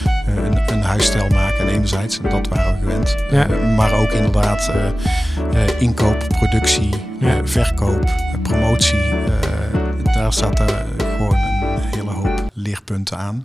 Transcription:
Already playing: ambient pad A3 E4
0.06 808-style bass A1, ambient pad G3 D4, flute F#5, kick, closed hi-hat
0.37 grand piano G3 A3 D4 E4
0.53 flute E5, kick
0.68 cross-stick, snare, closed hi-hat
0.99 808-style bass G1, grand piano G3 A3 D4 E4, flute C#5, cross-stick, snare
1.31 808-style bass A1, flute D5, kick, closed hi-hat
1.62 grand piano G3 A3 D4 E4
1.78 808-style bass A1
1.93 snare, closed hi-hat
2.24 808-style bass F#1, grand piano G3 A3 D4 G4, flute F#5
2.56 808-style bass E1, ambient pad B3, flute E5, kick, closed hi-hat
2.87 grand piano A3 B3 D4 E4
3.03 flute D5, kick
3.18 closed hi-hat
3.49 808-style bass E1, grand piano A3 B3 D4 E4, flute E5
3.81 808-style bass E1, flute D5, closed hi-hat
4.11 grand piano A3 B3 D4 E4
4.27 808-style bass F#1, kick
4.43 flute E5, cross-stick, snare, closed hi-hat
4.74 808-style bass E1, grand piano A3 B3 D4 G4
5.05 808-style bass D2, ambient pad F#3 E4, flute F#5, kick, closed hi-hat
5.37 grand piano F#3 A3 D4 E4
5.52 flute D5, kick
5.68 cross-stick, snare, closed hi-hat
5.99 808-style bass C#2, grand piano F#3 A3 D4 E4, flute D5, cross-stick, snare
6.31 808-style bass D2, flute F#5, kick, closed hi-hat
6.62 grand piano F#3 A3 D4 F#4
6.78 808-style bass D2
6.93 snare, closed hi-hat
7.24 808-style bass C#2, grand piano F#3 A3 D4 F#4, flute F#5
7.56 808-style bass D2, flute E5, kick, closed hi-hat
7.87 grand piano F#3 A3 D4 F#4
8.03 flute F#5, kick
8.19 closed hi-hat
8.49 808-style bass C#2, grand piano F#3 A3 D4 E4, flute D5
8.81 808-style bass D2, flute D5, closed hi-hat
9.12 grand piano F#3 A3 D4 E4
9.27 808-style bass D2, kick
9.43 cross-stick, snare, closed hi-hat
9.74 808-style bass C#2, grand piano F#3 A3 D4 F#4
10.06 808-style bass A1, ambient pad G3 A3, flute F#5, kick, closed hi-hat
10.37 grand piano G3 A3 D4 E4
10.53 flute E5, kick
10.68 cross-stick, snare, closed hi-hat
10.99 808-style bass G1, grand piano G3 A3 D4 E4, flute E5, cross-stick, snare
11.31 808-style bass A1, flute G5, kick, closed hi-hat
11.62 grand piano G3 A3 D4 E4
11.78 808-style bass A1
11.93 snare, closed hi-hat
12.24 808-style bass F#1, grand piano G3 A3 D4 F#4, flute G5

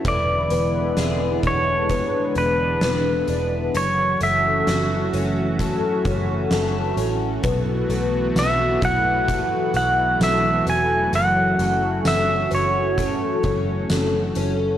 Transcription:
Already playing: twelve-string acoustic guitar A3 C#4 F#4
0.04 picked electric bass E1, analog synth pad D3 E3 G#3 B3 E4, twelve-string acoustic guitar E3, kick, closed hi-hat
0.08 pedal steel guitar D5
0.50 picked electric bass E1, twelve-string acoustic guitar B3, closed hi-hat
0.97 picked electric bass E1, twelve-string acoustic guitar G#4, snare, closed hi-hat
1.43 picked electric bass E1, twelve-string acoustic guitar D4, pedal steel guitar C#5, kick, closed hi-hat
1.89 twelve-string acoustic guitar B3, analog synth pad D4, kick, closed hi-hat
2.35 picked electric bass E1, twelve-string acoustic guitar D4, pedal steel guitar B4, closed hi-hat
2.81 picked electric bass E1, twelve-string acoustic guitar B3, snare, closed hi-hat
3.28 picked electric bass E1, twelve-string acoustic guitar D4, closed hi-hat
3.73 picked electric bass F#1, twelve-string acoustic guitar F#2, analog synth pad F#3 A3 C#4 F#4, pedal steel guitar C#5, closed hi-hat
4.21 picked electric bass F#1, twelve-string acoustic guitar A3, pedal steel guitar E5, closed hi-hat
4.67 picked electric bass F#1, twelve-string acoustic guitar F#4, snare, closed hi-hat
5.13 picked electric bass F#1, twelve-string acoustic guitar C#4, closed hi-hat
5.59 twelve-string acoustic guitar A3, kick, closed hi-hat
6.05 picked electric bass F#1, twelve-string acoustic guitar C#4, kick, closed hi-hat
6.51 picked electric bass F#1, twelve-string acoustic guitar A3, snare, closed hi-hat
6.97 picked electric bass A1, twelve-string acoustic guitar C#4, closed hi-hat
7.43 picked electric bass B1, twelve-string acoustic guitar B2, analog synth pad B3 F#4, kick, closed hi-hat
7.90 picked electric bass B1, twelve-string acoustic guitar A3, closed hi-hat
8.36 picked electric bass B1, twelve-string acoustic guitar F#4, pedal steel guitar E5, snare, closed hi-hat, tambourine
8.82 picked electric bass B1, twelve-string acoustic guitar E4, pedal steel guitar F#5, kick, closed hi-hat
9.28 twelve-string acoustic guitar A3, kick, closed hi-hat
9.74 picked electric bass B1, twelve-string acoustic guitar E4, pedal steel guitar F#5, closed hi-hat
10.20 picked electric bass B1, twelve-string acoustic guitar A3, pedal steel guitar E5, snare, closed hi-hat, tambourine
10.66 picked electric bass E1, twelve-string acoustic guitar E4, pedal steel guitar G#5, closed hi-hat
11.13 picked electric bass F#1, twelve-string acoustic guitar F#2, analog synth pad C#4, pedal steel guitar F#5, closed hi-hat
11.59 picked electric bass F#1, twelve-string acoustic guitar A3, closed hi-hat
12.05 picked electric bass F#1, twelve-string acoustic guitar F#4, pedal steel guitar E5, snare, closed hi-hat, tambourine
12.51 picked electric bass F#1, twelve-string acoustic guitar C#4, pedal steel guitar C#5, closed hi-hat
12.98 twelve-string acoustic guitar A3, kick, closed hi-hat
13.43 picked electric bass F#1, twelve-string acoustic guitar C#4, kick, closed hi-hat
13.90 picked electric bass F#1, twelve-string acoustic guitar A3, snare, closed hi-hat, tambourine
14.35 picked electric bass F#1, twelve-string acoustic guitar C#4, closed hi-hat

